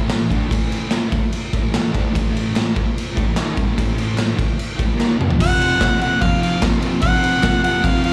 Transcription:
0.00 0.18 A2 medium
0.00 0.18 E3 medium
0.00 0.20 A3 loud
0.10 snare loud
0.10 clap medium
0.10 ride medium
0.19 0.30 A2 medium
0.19 0.30 E3 medium
0.30 0.49 D3 medium
0.30 0.50 A3 medium
0.30 0.51 D4 medium
0.30 kick loud
0.30 ride medium
0.50 1.11 A2 loud
0.50 1.11 E3 loud
0.50 1.12 A3 loud
0.50 kick loud
0.50 ride loud
0.72 ride medium
0.91 snare loud
0.91 clap medium
0.91 ride medium
1.12 1.21 D3 loud
1.12 1.22 A3 loud
1.12 kick loud
1.12 ride medium
1.22 muted distorted electric guitar stroke medium
1.32 ride medium
1.53 1.62 A3 medium
1.53 1.63 E4 loud
1.53 kick loud
1.53 ride medium
1.62 1.82 A2 loud
1.62 1.83 E3 loud
1.62 1.83 A3 loud
1.74 snare loud
1.74 clap loud
1.74 ride loud
1.84 1.91 A2 medium
1.84 1.92 E3 medium
1.92 2.11 D3 medium
1.92 2.13 A3 loud
1.92 2.13 D4 loud
1.92 kick loud
1.92 ride medium
2.12 2.73 A2 medium
2.12 2.74 E3 loud
2.12 2.74 A3 loud
2.12 kick loud
2.16 ride medium
2.37 ride medium
2.56 snare loud
2.56 clap medium
2.56 ride medium
2.75 2.84 D3 medium
2.75 2.85 A3 loud
2.75 kick loud
2.75 ride medium
2.85 muted distorted electric guitar stroke medium
2.98 ride medium
3.14 3.25 A3 medium
3.14 3.25 E4 medium
3.14 kick loud
3.14 ride medium
3.25 3.35 A2 medium
3.25 3.36 E3 loud
3.35 3.53 D#3 medium
3.35 3.55 A#3 loud
3.35 3.57 D#4 loud
3.35 snare loud
3.35 clap loud
3.35 ride medium
3.54 3.65 C3 medium
3.54 3.66 G3 medium
3.54 kick loud
3.54 ride medium
3.65 3.74 A2 medium
3.65 3.75 E3 loud
3.75 4.35 A2 loud
3.75 4.37 E3 loud
3.75 4.36 A3 medium
3.75 kick loud
3.75 ride loud
3.98 ride medium
4.18 snare loud
4.18 clap medium
4.18 ride medium
4.36 4.46 D3 medium
4.36 4.47 A3 loud
4.36 kick loud
4.36 ride medium
4.48 muted distorted electric guitar stroke medium
4.59 ride medium
4.76 4.87 A3 medium
4.76 4.87 E4 medium
4.76 kick loud
4.80 clap medium
4.80 ride medium
4.86 4.94 A2 loud
4.86 4.94 E3 loud
4.94 5.16 D#3 medium
4.94 5.17 A#3 medium
4.94 5.18 D#4 loud
5.00 snare medium
5.00 clap medium
5.16 5.26 C3 medium
5.16 5.27 G3 medium
5.21 mid tom medium
5.27 5.38 A2 medium
5.27 5.38 E3 loud
5.27 floor tom loud
5.35 5.77 F2 loud
5.35 5.79 C3 loud
5.40 5.81 F3 loud
5.40 6.00 F#5 loud
5.40 kick loud
5.40 crash loud
5.61 ride medium
5.77 6.20 F2 medium
5.77 6.03 C3 loud
5.77 snare loud
5.81 5.99 F3 medium
5.81 kick loud
5.81 clap loud
5.81 ride medium
5.99 6.25 F3 medium
5.99 6.20 F#5 medium
5.99 ride medium
6.04 6.22 C3 medium
6.21 6.61 F2 medium
6.21 6.62 C3 medium
6.21 6.41 F5 loud
6.21 kick loud
6.21 clap medium
6.21 ride loud
6.25 6.65 F3 medium
6.42 6.62 F5 medium
6.42 ride medium
6.62 7.01 F2 medium
6.62 6.85 C3 medium
6.62 6.81 F3 medium
6.62 kick loud
6.62 snare loud
6.62 clap loud
6.62 ride loud
6.81 7.06 F3 medium
6.81 ride medium
6.86 7.03 C3 soft
7.01 7.42 F2 loud
7.01 7.43 C3 loud
7.01 7.62 F#5 loud
7.01 kick loud
7.01 ride loud
7.06 7.46 F3 loud
7.24 ride medium
7.42 7.82 F2 medium
7.42 7.66 C3 medium
7.42 kick loud
7.42 snare loud
7.42 clap loud
7.42 ride loud
7.47 7.63 F3 loud
7.63 7.83 C3 medium
7.63 7.86 F3 medium
7.63 7.87 F#5 medium
7.63 ride medium
7.82 8.12 F2 medium
7.82 8.12 C3 medium
7.82 8.04 F5 medium
7.82 kick loud
7.82 clap medium
7.82 ride loud
7.87 8.12 F3 medium
8.04 8.12 F5 medium
8.04 ride medium

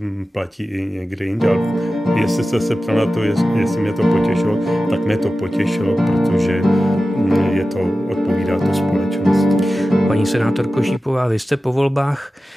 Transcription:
1.40 1.73 A#2 medium
1.40 1.73 D3 medium
1.40 1.71 F3 medium
1.40 1.72 A#3 medium
1.40 1.73 D4 medium
1.40 1.73 A#4 medium
1.72 1.92 F3 soft
1.72 1.92 A#3 soft
1.72 1.92 D4 soft
1.72 1.90 A#4 medium
1.91 2.05 F3 soft
1.91 2.04 A#3 soft
1.91 2.05 D4 soft
1.91 2.05 A#4 soft
2.05 2.25 A#2 medium
2.05 2.25 D3 medium
2.05 2.25 F3 medium
2.05 2.24 A#3 medium
2.05 2.24 D4 medium
2.05 2.23 A#4 medium
2.24 2.58 F3 soft
2.24 2.57 A#3 soft
2.24 2.57 D4 soft
2.24 2.55 A#4 soft
2.57 2.90 F3 soft
2.57 2.90 A#3 soft
2.57 2.89 D4 soft
2.57 2.88 A#4 soft
2.89 3.02 F3 soft
2.89 3.03 A#3 soft
2.89 3.03 D4 soft
2.89 3.03 A#4 soft
3.03 3.23 F3 medium
3.03 3.22 A#3 soft
3.03 3.22 D4 medium
3.03 3.20 A#4 medium
3.22 3.35 F3 soft
3.22 3.36 A#3 soft
3.22 3.36 D4 soft
3.22 3.36 A#4 soft
3.35 3.69 A#2 medium
3.35 3.69 D3 medium
3.35 3.66 F3 medium
3.35 3.67 A#3 medium
3.35 3.68 D4 medium
3.35 3.69 A#4 medium
3.68 4.00 F3 medium
3.68 4.01 A#3 soft
3.68 4.00 D4 soft
3.68 4.01 A#4 medium
4.01 4.34 A#2 medium
4.01 4.34 D3 medium
4.01 4.32 F3 medium
4.01 4.33 A#3 medium
4.01 4.33 D4 medium
4.01 4.35 A#4 medium
4.33 4.53 F3 medium
4.33 4.53 A#3 soft
4.33 4.53 D4 soft
4.33 4.51 A#4 soft
4.52 4.65 F3 soft
4.52 4.65 A#3 soft
4.52 4.66 D4 soft
4.52 4.66 A#4 soft
4.65 4.86 A#2 medium
4.65 4.86 D3 medium
4.65 4.86 F3 medium
4.65 4.86 A#3 medium
4.65 4.85 D4 medium
4.65 4.85 A#4 medium
4.86 5.20 F3 soft
4.86 5.19 A#3 soft
4.86 5.18 D4 soft
4.86 5.18 A#4 soft
5.19 5.52 F3 soft
5.19 5.52 A#3 soft
5.19 5.51 D4 soft
5.19 5.50 A#4 soft
5.51 5.63 F3 soft
5.51 5.64 A#3 soft
5.51 5.65 D4 soft
5.51 5.65 A#4 medium
5.64 5.84 F3 medium
5.64 5.84 A#3 medium
5.64 5.84 D4 soft
5.64 5.83 A#4 medium
5.84 5.96 F3 soft
5.84 5.96 A#3 soft
5.84 5.97 D4 soft
5.84 5.97 A#4 soft
5.97 6.30 A#2 medium
5.97 6.30 D3 medium
5.97 6.28 F3 medium
5.97 6.29 A#3 medium
5.97 6.30 D4 medium
5.97 6.31 A#4 medium
6.29 6.62 F3 medium
6.29 6.62 A#3 medium
6.29 6.63 D4 medium
6.29 6.64 A#4 medium
6.62 6.95 G2 medium
6.62 6.96 D3 medium
6.62 6.95 G3 medium
6.62 6.96 A#3 medium
6.62 6.96 D4 medium
6.62 6.96 A4 medium
6.96 7.15 G3 soft
6.96 7.16 A#3 soft
6.96 7.15 D4 medium
6.96 7.14 A4 medium
7.15 7.29 G3 soft
7.15 7.29 A#3 soft
7.15 7.29 D4 soft
7.15 7.28 A4 soft
7.29 7.48 G2 medium
7.29 7.48 D3 medium
7.29 7.49 G3 medium
7.29 7.49 A#3 medium
7.29 7.49 D4 medium
7.29 7.48 A4 medium
7.49 7.82 G3 soft
7.49 7.82 A#3 soft
7.49 7.81 D4 soft
7.49 7.80 A4 soft
7.81 8.15 G3 soft
7.81 8.15 A#3 soft
7.81 8.14 D4 soft
7.81 8.13 A4 soft
8.14 8.26 G3 soft
8.14 8.27 A#3 soft
8.14 8.27 D4 soft
8.14 8.27 A4 soft
8.27 8.46 G3 medium
8.27 8.47 A#3 medium
8.27 8.46 D4 medium
8.27 8.45 A4 medium
8.46 8.60 G3 soft
8.46 8.60 A#3 soft
8.46 8.60 D4 soft
8.46 8.59 A4 soft
8.60 8.92 G2 medium
8.60 8.92 D3 medium
8.60 8.91 G3 medium
8.60 8.92 A#3 medium
8.60 8.92 D4 medium
8.60 8.93 A4 medium
8.92 9.24 G3 soft
8.92 9.24 A#3 medium
8.92 9.25 D4 medium
8.92 9.25 A4 medium
9.24 9.57 G2 medium
9.24 9.57 D3 medium
9.24 9.55 G3 medium
9.24 9.56 A#3 medium
9.24 9.57 D4 medium
9.24 9.58 A4 medium
9.57 9.76 G3 soft
9.57 9.77 A#3 soft
9.57 9.76 D4 medium
9.57 9.75 A4 medium
9.76 9.90 G3 soft
9.76 9.89 A#3 soft
9.76 9.90 D4 soft
9.76 9.89 A4 soft
9.90 10.09 G2 medium
9.90 10.09 D3 medium
9.90 10.09 G3 medium
9.90 10.09 A#3 medium
9.90 10.08 D4 medium
9.90 10.08 A4 medium
10.09 10.43 G3 soft
10.09 10.42 A#3 soft
10.09 10.41 D4 soft
10.09 10.40 A4 soft
10.41 10.75 G3 soft
10.41 10.74 A#3 soft
10.41 10.74 D4 soft
10.41 10.72 A4 soft
10.74 10.84 G3 soft
10.74 10.86 A#3 soft
10.74 10.86 D4 soft
10.74 10.87 A4 medium
10.85 10.97 G3 soft
10.85 10.97 A#3 medium
10.85 10.97 D4 medium
10.85 10.97 A4 medium

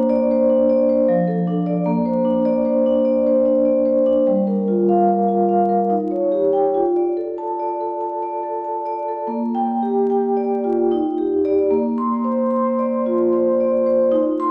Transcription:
0.00 1.06 A#3 medium
0.00 0.23 D4 medium
0.00 0.31 C5 medium
0.09 0.42 D5 medium
0.31 0.63 C5 medium
0.50 0.82 D4 medium
0.69 1.01 D5 medium
0.89 1.09 C5 medium
1.09 1.85 F3 medium
1.28 1.60 A4 medium
1.47 1.80 D4 medium
1.66 1.87 D5 medium
1.86 4.23 A#3 medium
2.05 2.38 C5 medium
2.25 2.58 D4 medium
2.45 2.79 D5 medium
2.65 2.99 C5 medium
2.86 3.19 D4 medium
3.05 3.39 D5 medium
3.27 3.59 C5 medium
3.46 3.79 D4 medium
3.65 3.99 D5 medium
3.85 4.19 C5 medium
4.06 4.27 D4 medium
4.27 5.87 G3 medium
4.47 4.80 A#4 medium
4.68 5.01 F4 medium
4.89 5.21 F5 medium
5.09 5.42 A#4 medium
5.28 5.62 F4 medium
5.49 5.82 F5 medium
5.69 5.90 A#4 medium
5.90 6.72 D#4 medium
6.11 6.45 C#5 medium
6.32 6.66 G4 medium
6.53 6.75 G5 medium
6.74 9.24 F4 medium
6.96 7.30 D5 medium
7.17 7.51 A4 medium
7.38 7.72 A5 medium
7.59 7.93 D5 medium
7.81 8.15 A4 soft
8.01 8.35 A5 medium
8.22 8.57 D5 medium
8.43 8.78 A4 medium
8.64 8.99 A5 medium
8.86 9.19 D5 medium
9.08 9.29 A4 soft
9.27 10.86 A#3 medium
9.55 9.98 G5 medium
9.83 10.26 G4 medium
10.10 10.53 G5 medium
10.37 10.80 D5 medium
10.64 10.91 F4 medium
10.91 11.70 D#4 medium
11.18 11.44 G4 medium
11.45 11.69 G4 medium
11.45 11.69 D5 medium
11.71 14.09 A#3 medium
11.98 12.42 C6 medium
12.24 12.68 C5 medium
12.51 12.95 C6 medium
12.79 13.22 D5 medium
13.06 13.49 F4 medium
13.33 13.76 C5 medium
13.60 13.87 D5 medium
13.86 14.13 C5 medium
14.12 14.50 D#4 medium
14.40 14.50 C6 loud

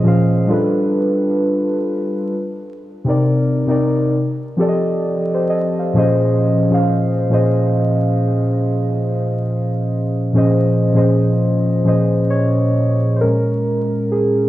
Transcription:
0.00 0.03 A#2 loud
0.00 0.49 A#2 medium
0.00 0.04 F3 medium
0.00 0.49 F3 medium
0.00 0.05 C#4 loud
0.00 0.06 G#4 medium
0.00 0.07 C5 medium
0.00 0.51 D#5 loud
0.05 0.50 C#4 medium
0.05 0.50 G#4 medium
0.05 0.51 C5 medium
0.05 0.51 F5 medium
0.47 1.96 G3 medium
0.47 1.97 D4 medium
0.47 1.98 F4 medium
0.47 1.98 A4 medium
0.52 1.99 B4 loud
3.05 3.51 C3 medium
3.05 3.52 C4 medium
3.05 3.52 D#4 medium
3.05 3.53 A#4 medium
3.10 3.54 D5 medium
3.66 4.12 C3 medium
3.66 4.13 C4 medium
3.66 4.14 D#4 medium
3.66 4.14 A#4 medium
3.71 4.15 D5 medium
4.57 5.49 F3 medium
4.57 5.50 C4 medium
4.57 5.04 G4 medium
4.57 5.05 A4 medium
4.62 4.69 D5 medium
4.68 5.09 D#5 medium
5.34 5.49 G4 medium
5.34 5.49 C5 medium
5.50 5.78 A4 medium
5.50 5.78 D#5 medium
5.79 5.96 C5 soft
5.79 6.22 F5 medium
5.93 6.40 A#2 loud
5.93 6.40 F3 medium
5.93 6.41 C#4 medium
5.93 6.41 G#4 medium
5.98 6.42 C5 loud
5.98 6.42 D#5 loud
6.69 7.15 A#2 medium
6.69 7.15 F3 medium
6.69 7.16 C#4 medium
6.69 7.16 G#4 medium
6.73 7.17 C5 medium
6.73 7.18 F5 medium
7.29 8.56 A#2 medium
7.29 8.57 F3 medium
7.29 8.57 C#4 medium
7.29 8.58 G#4 medium
7.33 8.58 C5 medium
7.33 8.59 D#5 medium
10.33 10.79 A#2 medium
10.33 10.79 F3 medium
10.33 10.80 C#4 medium
10.33 10.80 G#4 medium
10.37 10.81 C5 medium
10.37 10.81 D#5 medium
10.93 11.59 A#2 medium
10.93 11.60 F3 medium
10.93 11.60 C#4 medium
10.93 11.61 G#4 medium
10.97 11.61 C5 medium
10.97 11.62 D#5 medium
11.84 12.76 A#2 medium
11.84 12.77 F3 medium
11.84 12.77 C#4 medium
11.84 12.78 G#4 medium
11.88 12.78 C5 medium
11.88 12.79 D#5 medium
12.30 13.13 C#5 loud
13.16 13.22 C5 medium
13.21 14.49 A#2 medium
13.21 14.49 G#3 soft
13.21 14.49 C#4 medium
13.21 14.15 A#4 loud
14.12 14.26 G#4 medium

